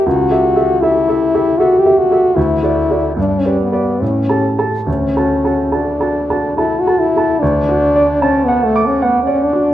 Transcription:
X:1
M:3/4
L:1/16
Q:1/4=75
K:D
V:1 name="Grand piano"
(3C,,2 [GAe]2 [GAe]2 (3[GAe]2 [GAe]2 [GAe]2 (3[GAe]2 [GAe]2 [GAe]2 | (3D,,2 [FAd]2 [FAd]2 (3G,,2 [GBd]2 [GBd]2 (3A,,2 [GAa]2 [GAa]2 | (3D,,2 [FAa]2 [FAa]2 (3[FAa]2 [FAa]2 [FAa]2 (3[FAa]2 [FAa]2 [FAa]2 | (3D,,2 F2 d2 (3a2 f2 d'2 (3f2 d2 F2 |]
V:2 name="French horn"
F4 E4 F G F2 | E4 D C B,2 C3 z | C4 D4 E F E2 | D4 C B, A, C B, C D2 |]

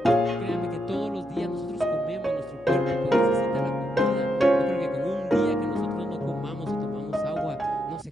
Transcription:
X:1
M:6/8
L:1/16
Q:3/8=46
K:Db
V:1 name="Felt piano"
[FAdf]8 e2 d2 | [CFAc]2 [B,FB]4 [Cc]2 [DFd]4 | [B,FB]8 e f a2 |]
V:2 name="Felt piano" clef=bass
B,,2 F,2 D2 F,6 | D,2 A,2 D,2 A,6 | A,,2 A,2 D,2 A,6 |]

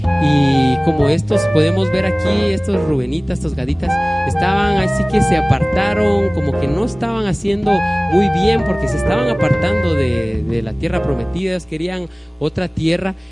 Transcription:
X:1
M:4/4
L:1/8
Q:"Swing" 1/4=126
K:Fdor
V:1 name="Flute"
a2 g2 e d2 c- | c3 z4 z | a2 g2 e g2 c- | c3 z4 z |
a2 g2 e d2 c- | c3 z4 z |]
V:2 name="Grand piano"
z4 z [F,B,EAc] z2 | z [F,B,EAc] z [F,B,EAB] z4 | z8 | z3 [F,B,EAc]3 z2 |
z6 [E,A,DGB]2- | [E,A,DGB] z4 z [F,B,EAc]2 |]
V:3 name="Bass clarinet" clef=bass
F,2 E,2 C, B,,2 A,,- | A,,3 z4 z | F,2 E,2 C, E,2 A,,- | A,,3 z4 z |
F,2 E,2 C, B,,2 A,,- | A,,3 z4 z |]
V:4 name="Upright bass" clef=bass
F,,4 A,,4 | F,,4 C,,2- (3C,, E,, =E,, | F,,3 E,, C,,3 E,, | F,,4 C,,2- (3C,, F,, _G,, |
F,,3 E,, C,,2 C,2 | F,,2- (3F,, G,, E,, C,,4 |]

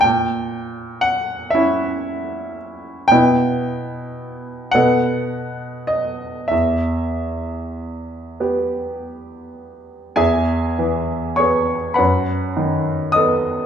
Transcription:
X:1
M:6/8
L:1/8
Q:3/8=34
K:Em
V:1 name="Grand piano"
g2 f e2 z | g3 f2 ^d | e3 z3 | [K:E] [Geg]2 [cc'] [Bfb]2 [dd'] |]
V:2 name="Grand piano"
^A,,3 [^CE]3 | [B,,B,E]3 [B,,B,A]3 | E,,3 [B,G]3 | [K:E] E,, E, [B,G] F,, D, [B,A] |]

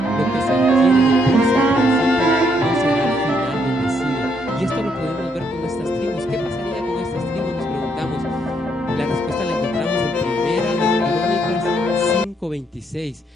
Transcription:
X:1
M:4/4
L:1/16
Q:1/4=140
K:Fm
V:1 name="Viola"
c4 e2 d2 c4 c4 | [K:F] f8 d4 d2 e2 | f8 e6 z2 | F16 |
C16- | C8 F8- | F16 |]
V:2 name="Violin"
F8 A4 B4 | [K:F] A8 G8 | A4 A4 c2 d2 c4 | A B3 c3 d e d3 c B3 |
c4 G8- G2 z2 | A B3 c3 d e d3 c B3 | c2 A2 F6 A B c4 |]
V:3 name="Grand piano"
A,,2 F2 c2 C2 A,,2 F2 c2 C2 | [K:F] A,,2 F2 c2 C2 B,,2 D2 B2 G,2 | C,,2 F2 A2 C2 C,,2 E2 G2 C2 | F,,2 [CFA]2 [CFA]2 [CFA]2 D,,2 [B,FB]2 [B,FB]2 [B,FB]2 |
E,,2 [B,Gc]2 [B,Gc]2 [B,Gc]2 E,,2 [B,Gc]2 [B,Gc]2 [B,Gc]2 | F,,2 [A,Fc]2 [A,Fc]2 [A,Fc]2 B,,,2 [F,FB]2 [F,FB]2 [F,FB]2 | A,,,2 [A,Fc]2 [A,Fc]2 [A,Fc]2 A,,,2 [A,Fc]2 [A,Fc]2 [A,Fc]2 |]
V:4 name="Cello"
A,2 B,2 C8 B,2 D2 | [K:F] C4 E2 F2 E D3 B, D3 | C12- C2 z2 | A,8 B,8- |
B,16 | A,8 B,8 | A,16 |]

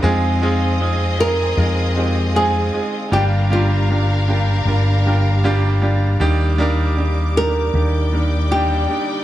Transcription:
X:1
M:4/4
L:1/8
Q:1/4=78
K:Fdor
V:1 name="String section"
[A,fe']8 | [Gfb]8 | [Gdd']8 |]
V:2 name="Violin section"
[CAe]8 | [DBf]8 | z4 [Edg]4 |]
V:3 name="Nylon-string guitar"
z3 B3 A2 | G F4 z3 | z3 B3 G2 |]
V:4 name="Grand piano"
[A,CEFA] [A,CEFA] [A,CEFA] [A,CEFA] [A,CEFB] [A,CEFG] [A,CEFA] [A,CEFA] | [G,B,DFG] [G,B,DFG] [G,B,DFG] [G,B,DFG] [G,B,DFB] [G,B,DFBg] [G,B,DFGf] [G,B,DFGd] | [G,B,DEG] [G,B,DEB] [G,B,DEG] [G,B,DEG] [G,B,DEG] [G,B,DEB] [G,B,DEG] [G,B,DEG] |]
V:5 name="Grand piano" clef=bass
z8 | G,,3 z4 z | E,3 z4 z |]
V:6 name="Fretless electric bass" clef=bass
F,,4 F,,3 z | G,,,4 G,,,4 | E,,4 E,,3 z |]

